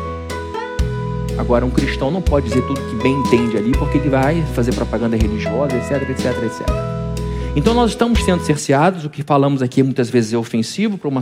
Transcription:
Already playing: upright bass E2, pedal steel guitar B4 E5, resonator guitar played with a steel bar C#5
0.04 steel-string acoustic guitar B3 E4 B4
0.29 steel-string acoustic guitar G#3 B3 E4 B4, resonator guitar played with a steel bar B4, cross-stick, ride
0.54 resonator guitar played with a steel bar B4
0.79 upright bass B1, steel-string acoustic guitar E3 G#3 B3 E4 B4, kick, ride
1.28 steel-string acoustic guitar G#3 B3 E4 B4, ride
1.52 steel-string acoustic guitar B3 E4 B4
1.77 steel-string acoustic guitar G#3 B3 E4 B4, snare, ride
2.02 steel-string acoustic guitar B3 E4 B4
2.26 upright bass E2, steel-string acoustic guitar E3 G#3 B3 E4 B4, kick, ride
2.52 resonator guitar played with a steel bar C#5
2.75 steel-string acoustic guitar G#3 B3 E4 B4, resonator guitar played with a steel bar C#5, ride
2.99 steel-string acoustic guitar B3 E4 B4, resonator guitar played with a steel bar B4
3.24 steel-string acoustic guitar G#3 B3 E4 B4, snare, ride
3.38 resonator guitar played with a steel bar G#4
3.73 upright bass B1, steel-string acoustic guitar B2 D#3 F#3 B3 D#4 B4, pedal steel guitar B4 E5, resonator guitar played with a steel bar B4, kick, ride
3.95 pedal steel guitar D#5
4.22 steel-string acoustic guitar F#3 B3 D#4 B4, ride
4.46 steel-string acoustic guitar F#3 B3 D#4 B4
4.71 steel-string acoustic guitar F#3 B3 D#4 B4, snare, ride
4.95 steel-string acoustic guitar F#3 B3 D#4 B4
5.20 upright bass E2, steel-string acoustic guitar E3 G#3 B3 E4 B4, kick, ride
5.46 resonator guitar played with a steel bar E5
5.69 steel-string acoustic guitar G#3 B3 E4 B4, pedal steel guitar B4 D#5, resonator guitar played with a steel bar E5, ride
5.91 resonator guitar played with a steel bar C#5, pedal steel guitar E5
6.18 steel-string acoustic guitar G#3 B3 E4 B4, snare, ride
6.31 resonator guitar played with a steel bar B4
6.43 steel-string acoustic guitar B3 E4 B4
6.67 upright bass B1, steel-string acoustic guitar E3 G#3 B3 E4 B4, resonator guitar played with a steel bar E5, kick, ride
7.16 steel-string acoustic guitar G#3 B3 E4 B4, ride
7.41 steel-string acoustic guitar B3 E4 B4
7.65 steel-string acoustic guitar G#3 B3 E4 B4, snare, ride
7.90 steel-string acoustic guitar B3 E4 B4
8.15 upright bass E2, steel-string acoustic guitar E3 G#3 B3 E4 B4, resonator guitar played with a steel bar B4, kick, ride

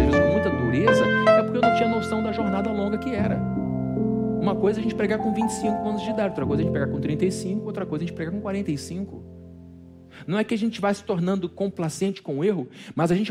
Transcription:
Already playing: fm bass E2, clean electric guitar D3 E3 D4 A4, ambient pad A3, upright piano A3 D4 E4 A5, violin section E5
0.13 upright piano F2, grand piano D5
0.52 upright piano C3
0.87 upright piano A3, grand piano C5
1.27 grand piano E5
1.63 upright piano F4, grand piano F5
2.40 upright piano C4
3.17 upright piano C2
3.56 upright piano C3
3.97 upright piano A3
4.77 upright piano F4
5.19 upright piano G5
5.41 upright piano A5
5.63 upright piano C4 F5
6.07 upright piano E5
6.42 upright piano F2
6.46 upright piano C3 A3
6.54 upright piano F4 G4
6.62 upright piano C5

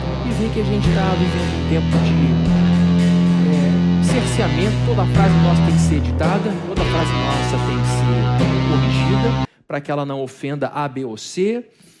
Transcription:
Already playing: picked electric bass C2, distorted electric guitar C3
0.31 closed hi-hat
0.84 picked electric bass E1, distorted electric guitar E2, kick, closed hi-hat
1.38 closed hi-hat
1.91 snare, closed hi-hat
2.46 picked electric bass F1, distorted electric guitar F2, kick, closed hi-hat
2.72 closed hi-hat
2.99 closed hi-hat
3.26 snare, closed hi-hat
3.53 closed hi-hat
4.07 picked electric bass B1, distorted electric guitar B2, snare, closed hi-hat
4.61 closed hi-hat
5.15 picked electric bass E1, distorted electric guitar E2, kick, closed hi-hat
5.69 picked electric bass E1, distorted electric guitar E2, closed hi-hat
6.23 snare, closed hi-hat
6.50 closed hi-hat
6.76 picked electric bass B1, distorted electric guitar B2, kick, closed hi-hat
7.30 closed hi-hat
7.58 closed hi-hat
7.84 closed hi-hat
8.38 picked electric bass C2, distorted electric guitar C3, snare, closed hi-hat
8.93 closed hi-hat

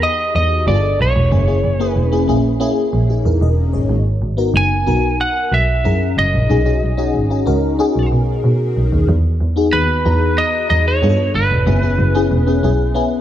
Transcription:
Already playing: fm electric piano B3 D#4 F#4 G4 G#4
0.03 lead electric guitar D#5
0.35 double bass E2, lead electric guitar D#5
0.67 double bass G1, fm electric piano B3 D4 F4 G#4, lead electric guitar D5
0.74 fm electric piano A4
1.00 double bass B1, lead electric guitar C#5
1.16 double bass E1
1.31 double bass F#1, fm electric piano A#3 C#4 E4 G#4
1.47 fm electric piano A#3 C#4 E4 G#4
1.64 double bass F#1
1.79 fm electric piano A#3 C#4 E4 G#4
1.86 lead electric guitar B4
1.96 double bass E1
2.12 fm electric piano A#3 C#4 E4 G#4
2.28 double bass A#1, fm electric piano A#3 C#4 E4 G#4
2.60 fm electric piano A#3 C#4 E4 G#4
2.93 double bass A#1
3.10 fm electric piano D#4 G#4
3.25 double bass E2, fm electric piano E4 A#4
3.41 double bass E1, fm electric piano A#4 D#5
3.73 double bass G#1, fm electric piano G#4 C#5
3.89 double bass G#1
4.22 double bass G#1
4.37 fm electric piano B3 D#4 F#4 A#4
4.54 double bass F#1, lead electric guitar G#5
4.86 double bass B1, fm electric piano B3 D#4 F#4 A#4
5.21 lead electric guitar F#5
5.52 double bass B1, lead electric guitar E5
5.84 double bass F#2, fm electric piano C#4 E4 G#4 A#4
6.17 double bass F#1, lead electric guitar D#5
6.34 double bass A#1
6.49 double bass B1, fm electric piano C#4 D#4 F#4 G#4
6.65 fm electric piano C#4 D#4 F#4 G#4
6.83 double bass B1
6.97 fm electric piano C#4 D#4 F#4 G#4
7.14 double bass G#1
7.30 fm electric piano C#4 D#4 F#4 G#4
7.46 double bass C#2, fm electric piano C#4 D#4 F#4 A#4
7.79 fm electric piano C#4 D#4 F#4 G#4
7.96 double bass B1
8.12 double bass B2
8.44 double bass B2
8.76 double bass B1
8.92 double bass D#2
9.09 double bass E2
9.41 double bass E2
9.56 fm electric piano B3 D#4 F#4 G#4
9.73 double bass D#2, lead electric guitar B4
10.05 double bass E2, fm electric piano B3 D#4 F#4 A#5
10.38 lead electric guitar D#5
10.70 double bass E2, lead electric guitar D#5
10.88 lead electric guitar C#5
11.02 double bass G2, fm electric piano B3 D4 F4 G#4
11.09 fm electric piano A4
11.35 double bass G1, lead electric guitar B4
11.51 double bass E1
11.66 double bass F#1, fm electric piano B3 C#4 E4 G#4
11.82 fm electric piano B3 C#4 E4 G#4
11.99 double bass F#1
12.14 fm electric piano B3 C#4 E4 G#4
12.31 double bass E1
12.46 fm electric piano B3 C#4 E4 G#4
12.63 double bass B1, fm electric piano B3 C#4 E4 G#4
12.94 fm electric piano B3 C#4 E4 G#4

